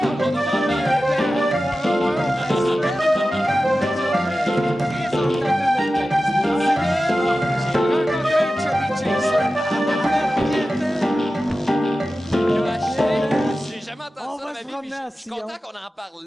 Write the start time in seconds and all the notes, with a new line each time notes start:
Already playing: G1
0.03 low conga, low timbale, short guiro
0.20 G1 C5, cowbell, long guiro
0.36 D5
0.52 A#3 D4 G4, high conga, short guiro
0.69 D2 F5, short guiro
0.85 D2 G5, cowbell, low conga, long guiro
1.02 C5
1.18 C2 A#3 D4 G4 D5, high conga, low timbale, short guiro
1.35 D5, short guiro
1.51 F1 F5, cowbell, low conga, long guiro
1.69 F5
1.84 C4 F4 A4 F5, high conga, short guiro
2.00 C2 F5, short guiro
2.16 C2 F5, cowbell, low conga, long guiro
2.49 C2 C4 F4 A4, high conga, low conga, low timbale, short guiro
2.66 short guiro
2.82 C2 D5, cowbell, long guiro
2.99 D#5
3.15 C4 D#4 G4, high conga, short guiro
3.31 G2 F5, short guiro
3.47 G2 G5, cowbell, low conga, long guiro
3.64 C5, high conga
3.80 G2 C4 D#4 G4 D5, high conga, low timbale, short guiro
3.96 D5, short guiro
4.12 F2 F5, cowbell, high conga, long guiro
4.29 F5
4.46 C4 F4 A4, high conga, short guiro
4.57 low conga
4.63 C2 F5, short guiro
4.68 low conga
4.79 C2 F5, cowbell, low conga, long guiro
4.90 low conga
5.12 C2 C4 F4 A4, low conga, short guiro
5.24 low conga
5.29 short guiro
5.34 low conga
5.45 G2 G5, cowbell, long guiro
5.62 G5
5.78 D4 G4 A#4 A#5, high conga, short guiro
5.94 D2 G5, short guiro
6.10 D2 G5, cowbell, low conga, long guiro
6.28 high conga
6.43 D2 D4 G4 A#4 F5, high conga, short guiro
6.60 G5, short guiro
6.76 F2 F5, cowbell, low conga, long guiro
7.09 C4 F4 A4, high conga, short guiro
7.25 C2, short guiro
7.42 C2, cowbell, low conga, long guiro
7.74 C2 C4 F4 A4, high conga, low conga, low timbale, short guiro
7.90 short guiro
8.07 C2 D5, cowbell, long guiro
8.24 D#5
8.39 C4 D#4 G4, high conga, short guiro
8.56 G2 F5, short guiro
8.72 G2 G5, cowbell, low conga, long guiro
8.89 C5, high conga
9.05 G2 C4 D#4 G4 D5, high conga, low timbale, short guiro
9.22 D#5, short guiro
9.38 G1 G5, cowbell, low conga, long guiro
9.55 D5
9.70 A#3 D4 G4, high conga, short guiro
9.87 D2 D5, high conga, short guiro
10.04 D2 G5, cowbell, high conga, high timbale, long guiro
10.21 low timbale
10.36 D2 A#3 D4 G4, low timbale, short guiro
10.53 low conga, low timbale, short guiro
10.70 G1, cowbell, long guiro
11.02 A#3 D4 G4, cowbell, high conga, short guiro
11.19 short guiro
11.34 G1, cowbell, long guiro
11.67 D2 A#3 D4 G4, cowbell, high conga, short guiro
11.84 short guiro
12.00 F1, cowbell, long guiro
12.32 A3 C4 F4, cowbell, high conga, short guiro
12.49 D#5, high conga, low conga, short guiro
12.65 F1 F5, cowbell, long guiro
12.82 G5
12.98 D2 A3 C4 D#4 A5, cowbell, high conga, low conga, short guiro
13.15 short guiro
13.31 G1 A#3 D4 G4, low conga, low timbale, long guiro